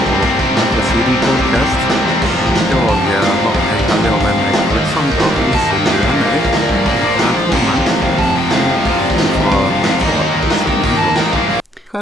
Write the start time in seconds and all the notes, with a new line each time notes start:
Already playing: C3 G3 C4
0.06 C2 C3 G3 C4, kick, crash
0.22 A#2 C3 G3 C4, kick, crash
0.39 C3 G3 C4, kick, crash
0.57 G2 C3 G3 C4, snare, crash
0.72 G2 C3 G3 C4, kick, crash
0.89 C2 C3 G3 C4, kick, crash
1.06 C2 C3 G3 C4, crash
1.22 C2 C3 G3 C4, snare, crash
1.39 C2 C3 G3 C4, kick, crash
1.55 C2 C3 G3 C4, kick, crash
1.72 C2 C3 G3 C4, kick, crash
1.89 C2 C3 G3 C4, snare, crash
2.05 E2 C3 G3 C4, snare
2.22 F1 F2 C3 F3, kick, crash
2.40 F1
2.47 kick
2.55 A1, snare, open hi-hat
2.72 D#2 F5, kick
2.88 F1 A5, kick, open hi-hat
3.05 F2 C3 F3 G5
3.22 F1 F2 C3 F3 F5, snare, open hi-hat
3.37 F2 C3 F3
3.46 D#5
3.54 F1 F2 C3 F3 F5, kick, open hi-hat
3.71 F1 D5
3.79 kick
3.87 A1 D#5, snare, open hi-hat
4.04 D#2 F5, kick
4.21 F1, kick, open hi-hat
4.38 F2 C3 F3
4.53 F2 C3 F3, snare, open hi-hat
4.70 D#2 D#3 A#3 D#4, kick
4.88 D#2, open hi-hat
5.05 D#2
5.12 kick
5.19 G2, snare, open hi-hat
5.36 C3 F5, kick
5.52 D#2 D#3 A#3 D#4 A5, kick, open hi-hat
5.71 D#3 A#3 D#4 G5
5.85 D#2 D#3 A#3 D#4, snare, open hi-hat
5.91 F5
6.03 A#1 A#2 F3 A#3, kick
6.15 D#5
6.20 A#1, open hi-hat
6.25 F5
6.36 A#1 F5
6.45 kick
6.52 D2, snare, open hi-hat
6.58 D5
6.69 G2, kick
6.86 A#1 A#2 F3 A#3, kick, open hi-hat
7.02 A#2 F3 A#3
7.19 A#1 A#2 F3 A#3, snare, open hi-hat
7.51 F1 F2 C3 F3, kick, crash
7.70 F1
7.77 kick
7.86 A1, snare, open hi-hat
8.02 D#2 F5, kick
8.17 F1 A5, kick, open hi-hat
8.36 F2 C3 F3 G5
8.50 F1 F2 C3 F5, snare, open hi-hat
8.55 F3
8.68 F2 C3 F3
8.75 D#5
8.82 F5, kick, open hi-hat
8.86 F1 F2 C3 F3
8.98 F1 D5
9.10 kick
9.16 A1 D#5, snare, open hi-hat
9.33 D#2 F5, kick
9.52 F1, kick, open hi-hat
9.70 F2 C3 F3
9.84 F1 F2, snare, open hi-hat
9.88 C3 F3
10.01 D#2 D#3 A#3 D#4, kick, crash
10.19 D#2
10.34 D#2
10.43 kick
10.50 G2, snare, open hi-hat
10.67 C3 G5, kick
10.83 D#2 D#3 A#3 D#4, kick, open hi-hat
10.98 D#4 A5
11.02 D#3 A#3
11.15 A1 D#3 A#3 G5, snare, open hi-hat
11.20 D#4
11.32 A#1 A#2 F3 A#3 F5, kick
11.49 A#1 F5, open hi-hat